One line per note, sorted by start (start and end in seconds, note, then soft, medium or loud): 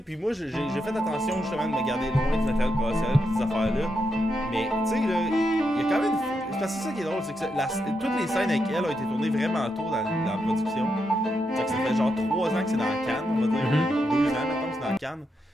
0.52 0.67 E3 medium
0.52 0.83 E4 medium
0.52 0.84 A4 medium
0.52 0.83 C5 medium
0.52 0.83 E5 medium
0.52 0.84 A5 medium
0.67 0.82 G3 medium
0.83 1.11 A3 medium
0.83 0.99 E4 soft
0.83 0.98 C5 medium
0.83 0.99 E5 soft
0.83 0.97 A5 medium
0.98 1.12 E4 soft
0.98 1.12 C5 soft
0.98 1.11 A5 soft
1.12 1.30 A3 medium
1.12 1.42 E4 medium
1.12 1.42 A4 medium
1.12 1.43 C5 medium
1.12 1.42 E5 medium
1.12 1.43 A5 medium
1.29 1.58 G3 medium
1.43 1.58 E4 medium
1.43 1.58 C5 medium
1.43 1.58 E5 medium
1.43 1.57 A5 medium
1.58 1.73 A3 medium
1.58 1.72 E4 soft
1.58 1.72 C5 soft
1.58 1.71 A5 soft
1.72 1.92 A3 medium
1.72 2.01 E4 medium
1.72 2.02 A4 medium
1.72 2.01 C5 medium
1.72 2.00 E5 medium
1.72 2.02 A5 medium
1.93 2.11 C4 medium
2.01 2.17 E4 medium
2.01 2.17 C5 soft
2.01 2.17 E5 soft
2.01 2.16 A5 medium
2.13 2.34 C4 medium
2.13 2.31 A5 soft
2.18 2.31 E4 soft
2.18 2.31 C5 soft
2.32 2.77 A3 medium
2.32 2.60 E4 medium
2.32 2.61 A4 medium
2.32 2.60 C5 medium
2.32 2.59 E5 medium
2.32 2.60 A5 medium
2.60 2.77 E4 medium
2.60 2.77 C5 medium
2.60 2.76 E5 medium
2.60 2.76 A5 medium
2.77 2.90 E4 soft
2.77 2.90 C5 soft
2.77 2.90 A5 soft
2.90 3.06 E3 medium
2.90 3.20 E4 medium
2.90 3.21 A4 medium
2.90 3.20 C5 medium
2.90 3.19 E5 medium
2.90 3.20 A5 medium
3.07 3.25 G3 medium
3.21 3.51 A3 medium
3.21 3.36 E4 soft
3.21 3.35 C5 medium
3.21 3.36 E5 soft
3.21 3.34 A5 medium
3.36 3.49 E4 soft
3.36 3.50 C5 soft
3.36 3.50 A5 soft
3.50 3.68 A3 medium
3.50 3.81 E4 medium
3.50 3.81 A4 medium
3.50 3.81 C5 medium
3.50 3.81 E5 medium
3.50 3.81 A5 medium
3.66 3.99 G3 medium
3.82 3.96 E4 medium
3.82 3.96 C5 medium
3.82 3.97 E5 medium
3.82 3.95 A5 medium
3.96 4.11 A3 medium
3.96 4.11 E4 soft
3.96 4.11 C5 soft
3.96 4.11 A5 soft
4.11 4.30 A3 medium
4.11 4.40 E4 medium
4.11 4.41 A4 medium
4.11 4.41 C5 medium
4.11 4.40 E5 medium
4.11 4.41 A5 medium
4.30 4.49 C4 medium
4.41 4.56 E4 medium
4.41 4.55 C5 medium
4.41 4.56 E5 soft
4.41 4.54 A5 medium
4.51 4.73 C4 medium
4.55 4.69 E4 soft
4.55 4.70 C5 soft
4.55 4.70 A5 soft
4.70 5.16 A3 medium
4.70 5.00 E4 medium
4.70 5.01 A4 medium
4.70 5.00 C5 medium
4.70 5.00 E5 medium
4.70 5.01 A5 medium
5.01 5.16 E4 medium
5.01 5.14 C5 medium
5.01 5.16 E5 medium
5.01 5.13 A5 medium
5.15 5.31 E4 soft
5.15 5.31 C5 soft
5.15 5.30 A5 soft
5.30 5.61 E4 medium
5.30 5.60 E4 medium
5.30 5.61 G4 medium
5.30 5.60 C5 medium
5.30 5.59 E5 medium
5.30 5.61 G5 medium
5.60 6.20 D4 medium
5.60 5.76 E4 soft
5.60 5.75 C5 medium
5.60 5.75 E5 soft
5.60 5.75 G5 medium
5.76 5.91 E4 soft
5.76 5.91 C5 soft
5.76 5.91 G5 soft
5.92 6.21 E4 medium
5.92 6.21 G4 medium
5.92 6.21 C5 medium
5.92 6.20 E5 medium
5.92 6.21 G5 medium
6.20 6.48 C4 medium
6.20 6.36 E4 medium
6.20 6.35 C5 soft
6.20 6.35 E5 medium
6.20 6.35 G5 medium
6.36 6.51 E4 soft
6.36 6.51 C5 soft
6.36 6.50 G5 soft
6.51 7.36 G3 medium
6.51 6.79 E4 medium
6.51 6.80 G4 medium
6.51 6.80 C5 medium
6.51 6.78 E5 medium
6.51 6.80 G5 medium
6.79 6.95 E4 medium
6.79 6.94 C5 soft
6.79 6.94 E5 soft
6.79 6.94 G5 medium
6.95 7.10 E4 soft
6.95 7.09 C5 soft
6.95 7.10 G5 soft
7.10 7.39 E4 medium
7.10 7.40 G4 medium
7.10 7.39 C5 medium
7.10 7.39 E5 medium
7.10 7.40 G5 medium
7.40 7.55 E4 medium
7.40 7.55 C5 medium
7.40 7.55 E5 medium
7.40 7.54 G5 medium
7.56 7.69 E4 soft
7.56 7.69 C5 soft
7.56 7.68 G5 soft
7.69 7.85 G3 medium
7.69 7.99 G4 medium
7.69 7.98 B4 medium
7.69 7.99 D5 medium
7.69 7.98 G5 medium
7.69 7.99 B5 medium
7.86 7.92 A3 medium
7.99 8.28 B3 medium
7.99 8.14 B4 medium
7.99 8.13 D5 medium
7.99 8.14 G5 soft
7.99 8.12 B5 medium
8.13 8.27 B4 soft
8.13 8.28 D5 soft
8.13 8.28 B5 soft
8.28 8.47 B3 medium
8.28 8.58 G4 medium
8.28 8.58 B4 medium
8.28 8.59 D5 medium
8.28 8.57 G5 medium
8.28 8.59 B5 medium
8.45 8.64 A3 medium
8.58 8.75 G3 medium
8.58 8.74 B4 medium
8.58 8.73 D5 medium
8.58 8.73 G5 medium
8.58 8.73 B5 medium
8.74 8.82 G3 medium
8.74 8.88 B4 soft
8.74 8.88 D5 soft
8.74 8.88 B5 soft
8.87 9.75 A3 medium
8.87 9.17 E4 medium
8.87 9.18 A4 medium
8.87 9.18 C5 medium
8.87 9.16 E5 medium
8.87 9.18 A5 medium
9.17 9.32 E4 medium
9.17 9.32 A4 medium
9.17 9.31 E5 soft
9.17 9.31 A5 medium
9.32 9.46 E4 soft
9.32 9.47 A4 soft
9.32 9.46 A5 soft
9.47 9.77 E4 medium
9.47 9.77 A4 medium
9.47 9.77 C5 medium
9.47 9.76 E5 medium
9.47 9.77 A5 medium
9.78 9.91 E4 medium
9.78 9.91 A4 medium
9.78 9.91 E5 medium
9.78 9.90 A5 medium
9.92 10.04 E4 soft
9.92 10.05 A4 soft
9.92 10.05 A5 soft
10.05 10.35 E4 medium
10.05 10.35 A4 medium
10.05 10.36 C5 medium
10.05 10.34 E5 medium
10.05 10.36 A5 medium
10.09 10.26 E3 medium
10.25 10.39 G3 medium
10.36 10.51 E4 medium
10.36 10.50 A4 medium
10.36 10.50 E5 medium
10.36 10.49 A5 medium
10.40 10.67 A3 medium
10.50 10.64 E4 soft
10.50 10.65 A4 soft
10.50 10.65 A5 soft
10.65 10.95 E4 medium
10.65 10.95 A4 medium
10.65 10.96 C5 medium
10.65 10.95 E5 medium
10.65 10.96 A5 medium
10.70 10.86 A3 medium
10.85 11.16 G3 medium
10.96 11.10 E4 medium
10.96 11.10 A4 medium
10.96 11.09 E5 medium
10.96 11.09 A5 medium
11.10 11.24 E4 soft
11.10 11.24 A4 soft
11.10 11.24 A5 soft
11.14 11.28 A3 medium
11.24 11.55 E4 medium
11.24 11.56 A4 medium
11.24 11.55 C5 medium
11.24 11.54 E5 medium
11.24 11.56 A5 medium
11.29 11.38 A3 medium
11.50 11.67 C4 medium
11.56 11.71 E4 soft
11.56 11.70 A4 medium
11.56 11.70 E5 medium
11.56 11.69 A5 medium
11.69 11.90 C4 medium
11.69 11.84 E4 soft
11.69 11.84 A4 soft
11.69 11.85 A5 soft
11.85 12.32 A3 medium
11.85 12.15 E4 medium
11.85 12.16 A4 medium
11.85 12.16 C5 medium
11.85 12.15 E5 medium
11.85 12.16 A5 medium
12.16 12.30 E4 medium
12.16 12.30 A4 medium
12.16 12.30 E5 medium
12.16 12.29 A5 medium
12.31 12.45 E4 soft
12.31 12.45 A4 soft
12.31 12.45 A5 soft
12.45 12.75 E4 medium
12.45 12.76 A4 medium
12.45 12.76 C5 medium
12.45 12.75 E5 medium
12.45 12.76 A5 medium
12.49 12.62 G3 medium
12.66 12.78 A3 medium
12.76 13.06 C4 medium
12.76 12.91 E4 medium
12.76 12.91 A4 medium
12.76 12.91 E5 soft
12.76 12.90 A5 medium
12.91 13.05 E4 soft
12.91 13.05 A4 soft
12.91 13.05 A5 soft
13.06 13.15 C4 medium
13.06 13.35 E4 medium
13.06 13.36 A4 medium
13.06 13.36 C5 medium
13.06 13.35 E5 medium
13.06 13.36 A5 medium
13.24 13.55 A3 medium
13.36 13.51 E4 medium
13.36 13.50 A4 medium
13.36 13.50 E5 medium
13.36 13.49 A5 medium
13.51 13.67 C4 medium
13.51 13.64 E4 soft
13.51 13.64 A4 soft
13.51 13.64 A5 soft
13.64 13.94 E4 medium
13.64 13.95 A4 medium
13.64 13.95 C5 medium
13.64 13.93 E5 medium
13.64 13.95 A5 medium
13.68 13.92 C4 medium
13.90 14.08 D4 medium
13.94 14.10 E4 medium
13.94 14.09 A4 medium
13.94 14.09 E5 medium
13.94 14.09 A5 medium
14.09 14.30 D4 medium
14.09 14.24 E4 soft
14.09 14.24 A4 soft
14.09 14.24 A5 soft
14.24 14.72 C4 medium
14.24 14.53 E4 medium
14.24 14.54 A4 medium
14.24 14.55 C5 medium
14.24 14.53 E5 medium
14.24 14.54 A5 medium
14.54 14.70 E4 medium
14.54 14.70 A4 medium
14.54 14.70 E5 medium
14.54 14.70 A5 medium
14.71 14.83 E4 soft
14.71 14.84 A4 soft
14.71 14.84 A5 soft
14.83 14.97 E4 medium
14.83 14.97 G4 medium
14.83 14.97 C5 medium
14.83 14.97 E5 medium
14.83 14.97 G5 medium
14.88 14.97 G3 medium